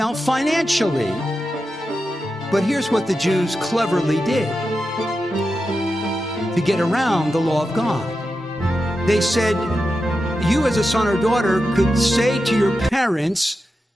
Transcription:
0.12 D3 D4 F4 D5
0.23 A#4
0.30 A3 F4 A4
0.41 C5
0.48 D4 D5
0.66 F4 A4
0.76 E5
0.83 D4 D5 F5
0.94 E5
1.02 F4 A4
1.11 F5
1.18 D3 D4 E4 A#4 G5
1.37 A#3 E4 A#4
1.46 E5
1.54 D4 A4 E5 F5
1.64 G5
1.71 E4 A#4
1.81 A5
1.88 D4 G4 E5 A#5
2.06 E4 A#4
2.22 A2 A3 A4
2.40 A3 C#4 A4 F5
2.57 A3 C#5 G5
2.75 C#4 A4 A5
2.92 A3 E4 E5 G5
3.09 C#4 A4 F5
3.26 D3 D4 A4
3.44 D4 A4 G5
3.61 D3 F4 A4
3.78 D4 A4 D5 F5
3.95 D3 G4 E5 D6
4.05 D5
4.13 D4 A4 D5
4.29 A2 A3 A4 F5
4.48 A3 F4 A4
4.65 A3 C5 A5
4.74 C6
4.82 F4 A4
4.99 A3 F4 F5 D6
5.08 C6
5.16 F4 A4
5.33 G2 G3 E4 G4 A#4 A#5
5.42 A5
5.51 A#3 E4 A#4
5.68 G3 E4 A#4 G5
5.86 E4 A#4
6.03 G3 E4 E5
6.21 E4 A#4
6.38 A2 A3 F4 F5
6.49 C5
6.56 F3 F4 A4
6.67 D5
6.72 A3 C4 A4 E5
6.92 F4 A4
7.01 F5
7.09 D3 D4 F4 A4 G5
7.19 F5
7.29 F4 A4
7.46 C3 C4 E4 E5
7.67 C4 G4 C5
7.84 C4 G4
8.05 G4 C5
8.22 C4 C6
8.42 G4 C5
8.60 F1 F2 F3 A3 F4 A4 A5
8.70 A#4
8.78 F3 C4 F4 A5
8.96 F2 F3 F4 A4 C5 A5
9.14 F3 F4 C5 A5
9.32 F2 F3 F4 A4 D5 A5
9.42 E5
9.49 F3 F4 C5 A5
9.67 D#2 D#3 F3 F4 D#5 A5
9.77 D5
9.85 F3 A3 F4 A5
10.01 D#2 F3 F4 C5 A5
10.10 A#4
10.19 F3 F4 A4 A5
10.36 D#2 F3 F4 C5 A5
10.54 F3 F4 A5
10.70 D2 D3 A#3 F4 A#4 A#5
10.90 A#3 F4 A#5
11.07 D2 A#3 F4 D5 A#5
11.24 A#3 F4 A#4 C5 A#5
11.41 D2 A#3 F4 D5 A#5
11.59 A#3 F4 A#5
11.75 C#2 C#3 A#3 F4 F5 A#5
11.86 C#5
11.93 A#3 F4 A#5
12.11 C#2 A#3 F4 A#4 C5 A#5
12.28 A#3 F4 A#4 A#5
12.45 C#2 A#3 F4 A4 A#4 A#5
12.63 A#3 F4 A#4 A#5
12.80 C2 C3 G3 C4 E4 C5 G5

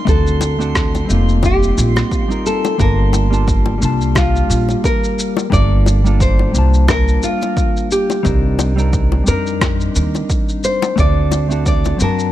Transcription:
Already playing: C6
0.05 D2 A3 C4 D4 F#4 A4, kick, shaker
0.27 shaker
0.41 high bongo, shaker
0.58 A3 C4 D4 F#4 A4, shaker
0.75 kick, cross-stick, shaker
0.95 high bongo, shaker
1.05 G3 C4 D#4
1.10 F1 A#3 F4, shaker
1.29 shaker
1.43 G4, kick, high bongo, shaker
1.63 shaker
1.78 A#1, shaker
1.96 cross-stick, high bongo, shaker
2.11 F4, kick, shaker
2.28 G3 C4 D#4 F4 A#4, shaker
2.46 A4, shaker
2.65 high bongo, shaker
2.78 G1 G3 A#3 D4 F4 A#4 A5, kick, shaker
3.13 high bongo, shaker
3.30 G3 A#3 D4 F4 A5, shaker
3.48 kick, shaker
3.66 high bongo
3.78 G3 A#3 D4
3.82 C2 F4 A5, shaker
4.01 shaker
4.15 F4, kick, cross-stick, high bongo, shaker
4.36 shaker
4.50 A#1, shaker
4.69 high bongo, shaker
4.84 A#4, kick, shaker
5.04 shaker
5.19 shaker
5.37 high bongo, shaker
5.50 G1 G3 A#3 D4 F4 A4 D5, kick, shaker
5.86 high bongo, shaker
6.04 G3 A#3 D4 F4 A4, shaker
6.20 C5, kick, shaker
6.39 high bongo
6.52 C2 G3 A#3 D4, shaker
6.57 F4 A5
6.74 shaker
6.88 A#4, kick, cross-stick, high bongo, shaker
7.08 shaker
7.23 F4, shaker
7.42 high bongo, shaker
7.57 kick, shaker
7.77 shaker
7.91 G4, shaker
8.10 high bongo, shaker
8.23 C2 G3 C4 D4 D#4 A#4, kick, shaker
8.59 high bongo, shaker
8.76 G3 C4 D4 D#4 A#4, shaker
8.93 kick, shaker
9.12 high bongo
9.24 F2 G3 C4 D4, shaker
9.28 D#4 A#4
9.46 shaker
9.61 kick, cross-stick, high bongo, shaker
9.81 shaker
9.95 D#2, shaker
10.15 high bongo, shaker
10.30 kick, shaker
10.49 shaker
10.64 C5, shaker
10.82 high bongo, shaker
10.96 D2 A3 C4 D4 F#4 A4, kick, shaker
11.00 D5
11.31 high bongo, shaker
11.49 A3 C4 D4 F#4 A4, shaker
11.66 D5, kick, shaker
11.85 high bongo, shaker
11.97 F#2 F#3 C4 D4, shaker
12.02 F#4 A#4 A5
12.19 shaker

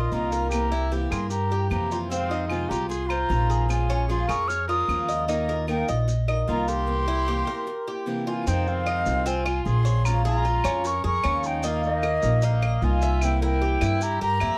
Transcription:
Already playing: D#4 F4 A#4 D#5 C6
0.11 C2 D#3 A#3 D#4 F4 A#4 A#5, maracas
0.32 A#4, maracas
0.50 C3 E3 A#3 C4 E4 G4 A#5, claves, maracas
0.72 A#3 C4 E4, maracas
0.91 C3 E3 A#3 C4 E4 G4, maracas
1.10 G2 A#3 C4 E4 G#4 A#4 C6, claves, maracas
1.30 G4 A#5, muted steel-string acoustic guitar stroke, maracas
1.50 A#3 C4 E4 G4, maracas
1.70 F2 C3 E3 A#3 C4 E4 G4 A#5, claves, maracas
1.92 F4, maracas
2.09 C3 D#3 G#3 C4 F4 F5, maracas
2.30 G#3 C4 D#4 F4, maracas
2.48 C3 D#3 G#3 C4 F4 G#5, claves, maracas
2.69 C2 G#3 C4 F4 G4 A#5, maracas
2.89 G#4 C6, muted steel-string acoustic guitar stroke, maracas
3.07 G#3 C4 F4 C5 A#5, claves
3.11 maracas
3.29 A#1 C3 D#3 G#3 C4 F4, maracas
3.50 G#4, maracas
3.68 F3 G#3 C#4 F4 G#5, claves, maracas
3.89 G#3 C#4 F4, maracas
4.08 F3 G#3 C#4 F4 G#4 C6, maracas
4.28 F2 G#3 C#4 F4 G#4 A#4 C#6, claves, maracas
4.48 C#5 F6, muted steel-string acoustic guitar stroke, maracas
4.68 G#3 C#4 F4 A#4 D#6, maracas
4.88 D#2 F3 G#3 C#4 F4, claves, maracas
5.09 D#5, maracas
5.28 D#3 A#3 D#4 F4 A#4 D#5, maracas
5.48 D#4 F4 A#4, maracas
5.67 D#3 A#3 D#4 F4 A#4 G5, claves, maracas
5.88 A#1 D#4 F4 A#4 D#5, maracas
6.08 muted steel-string acoustic guitar stroke, maracas
6.28 D#4 F4 A#4 D#5, claves, maracas
6.47 C2 D#3 A#3 D#4 F4 A#4 A#5, maracas
6.68 G4 A#4 C6, maracas
6.86 C3 E3 A#3 C4 E4
7.07 A#3 C4 E4
7.28 C3 E3 A#3 C4 E4 G4
7.47 A#3 C4 E4 A#4
7.67 muted steel-string acoustic guitar stroke
7.87 A#3 C4 E4 G4
8.06 C3 E3 A#3 C4 E4
8.27 F4 G#5
8.47 F2 C3 D#3 G#3 C4 D#4 F4 G5, maracas
8.67 C4 F5, maracas
8.86 D#4, claves, maracas
9.06 C2 D#3 G#3 C4 F4, maracas
9.26 C4 F4 G#5, muted steel-string acoustic guitar stroke, maracas
9.46 F4, claves, maracas
9.65 A#1 D#3 G#3 C4 F4 G#4 C6, maracas
9.85 C#5, maracas
10.05 F3 G#3 C#4 F4 A#5, claves, maracas
10.25 F4 G#4 A#5, maracas
10.45 F4, maracas
10.64 F2 G#3 C#4 F4, claves, maracas
10.84 A#4 C#6, muted steel-string acoustic guitar stroke, maracas
11.04 F2 G#4 A#4 C#6, maracas
11.23 D#2 F3 G#3 C#4 F4, claves, maracas
11.43 D#4 G5, maracas
11.62 D#3 A#3 D#4 F4 A#4, maracas
11.67 F5
11.83 A#3 D#5, maracas
12.02 A#4, claves, maracas
12.22 A#1 A#3 D#4 F4 A#4, maracas
12.42 A#3 D#4 F5, muted steel-string acoustic guitar stroke, maracas
12.62 D#5, claves, maracas
12.82 C2 A#3 D#4 F4 A#4 G#5, maracas
13.02 E5, maracas
13.21 C3 E3 A#3 C4 E4 G5, claves, maracas
13.42 E4 A#4 G5, maracas
13.62 G4, maracas
13.81 G2 E3 A#3 C4 E4, claves, maracas
14.01 G4 A#5, muted steel-string acoustic guitar stroke, maracas
14.21 G2 G4 A#4 A#5, maracas
14.40 F2 E3 A#3 C4 E4, claves, maracas

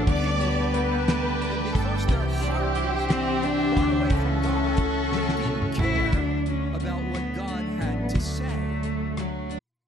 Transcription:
Already playing: E3 A3 D4 F#4 D6
0.06 D2 D3 G3 B3 B4 D5 G5 A5, kick, closed hi-hat
0.40 D4 G4, closed hi-hat
0.74 A4 B4, closed hi-hat
1.08 A3 B3, snare, closed hi-hat
1.41 D4 G4, closed hi-hat
1.74 G1 A4 B4, kick, closed hi-hat
2.08 C2 C3 E3 G4 C5 E5, kick, closed hi-hat
2.41 D4, closed hi-hat
2.75 E4 G4, closed hi-hat
3.09 E3 C4, snare, closed hi-hat
3.42 D4, closed hi-hat
3.76 D2 E4 G4, kick, closed hi-hat
4.09 C#2 C#3 E3 C#4 A4 F#5 C#6, kick, closed hi-hat
4.43 A3 C#4, closed hi-hat
4.77 E4 F#4, kick, closed hi-hat
5.11 F#3 A3, snare
5.29 snare
5.45 A3 C#4, high tom
5.62 mid tom
5.78 A1 E4 F#4, mid tom
5.96 F#4, floor tom
6.12 D2 D3 D4, kick, closed hi-hat
6.46 F#3 C#4, closed hi-hat
6.80 A3 B3, closed hi-hat
7.14 F#3, cross-stick, closed hi-hat
7.47 D4, closed hi-hat
7.51 A3
7.81 A1 A3 B3, closed hi-hat
8.14 D2 D3, kick, closed hi-hat
8.19 A3
8.48 F#3, closed hi-hat
8.83 A3, cross-stick, closed hi-hat
9.17 F#3, cross-stick, closed hi-hat
9.49 D4, closed hi-hat

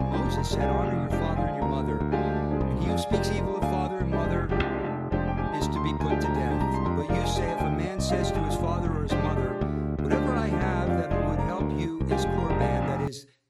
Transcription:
Already playing: G#4 D5 F5 G#5
0.00 C2
0.11 F3 G#3 D4 G4 A#4 A#5
0.25 F1
0.37 A#4 A#5
0.50 F1 F3 G#3 D4 G4
0.60 C2 G#4 D5 F5 G#5
0.86 F1
1.10 F1 F3 G#3 D4 G4
1.35 F3 G#3 D4 F4 G#4 D5 F5 G#5
1.50 muted fingered electric bass stroke
1.62 D2 A#4 A#5
1.76 D4 G#4
1.88 A#4 A#5
2.00 D2
2.11 F3 G#3 D4 G4 G#4 D5 F5 G#5
2.50 F3 G#3 D4 G#4
2.61 C2
2.86 F2 G#4 D5 F5 G#5
3.11 F1 F3 G#3 D4 G4 A#4 A#5
3.35 F3 G#3 D4 A#4 A#5
3.50 muted fingered electric bass stroke
3.62 D2 G#4 D5 F5 G#5
3.75 D4 G4
4.00 C2
4.12 F3 G#3 D4 G4
4.24 F1
4.49 F1 F3 G#3 D4 G4
4.60 C2
4.86 F1
5.10 F1 F3 G#3 D4 G4
5.27 G5
5.36 F3 G#3 D4 G4 G#5
5.50 A5, muted fingered electric bass stroke
5.61 D2 A#5
5.74 D4 A#4 C6
5.87 A#5
6.00 D2 G#5
6.09 F3 G#3 D4 G4 G5
6.24 A#5
6.36 G#5
6.49 F3 G#3 D4 G4 A5
6.60 C2 A#5
6.74 C6
6.85 F2 A#5
6.99 D5
7.08 F1 F3 G#3 D4 A#4 F5
7.24 G#5
7.35 F3 G#3 D4 G4 G5
7.48 G#5
7.58 D2 G5
7.72 D4 G4 D#5
7.85 D5
7.98 C2 D#5
8.09 F3 G#3 D4 G4 F5
8.23 F1 G5
8.35 G1 G#5
8.48 F3 G#3 D4 F4
8.59 F1
8.85 F1
9.09 F1 F3 G#3 D4 G4
9.34 F3 G#3 D4 G4
9.49 muted fingered electric bass stroke
9.61 D2
9.75 D4 G4
9.99 D2
10.10 F3 G#3 D4 G4
10.50 F3 G#3 D4 G4
10.61 C2
10.87 F2 F4 C5 D5 F5
11.10 F1 F3 G#3 D4 G#4
11.36 F3 G#3 D4 G#4 A#4 A#5
11.50 muted fingered electric bass stroke
11.60 D2
11.73 D4 G4
12.00 C2
12.09 F3 G#3 D4 G4 G#4 D5 F5 G#5
12.24 F1
12.38 A#4 A#5
12.48 F1 F3 G#3 D4 G4
12.60 C2 G#4 D5 F5 G#5
12.86 F1

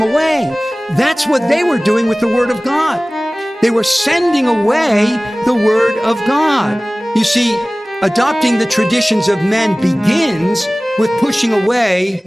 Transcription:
0.08 D5
0.29 F5
0.52 C5
0.74 G#4
0.96 F4
1.17 D4
1.39 A#3
1.61 G#4
1.82 C5
2.06 D#5
2.25 C5
2.47 G#4
2.68 G4
2.89 F4
3.11 D#4
3.35 G4
3.57 G#4
3.78 C5
3.99 G#4
4.22 F4
4.44 D4
4.65 A#3
4.89 G#3
5.12 G#4
5.35 A#4
5.57 D5
5.77 C5
5.97 A#4
6.18 G#4
6.39 G4
6.61 G#3
6.82 G#4
7.02 A#4
7.24 D5
7.45 A#4
7.66 G#4
7.87 G4
8.08 F4
8.28 D#4
8.50 G4
8.72 C5
8.93 D#5
9.14 A#4
9.35 G4
9.57 D#4
9.79 C4
9.99 G#3
10.21 G#4
10.42 A#4
10.63 D5
10.82 C5
11.04 A#4
11.26 G#4
11.48 G4

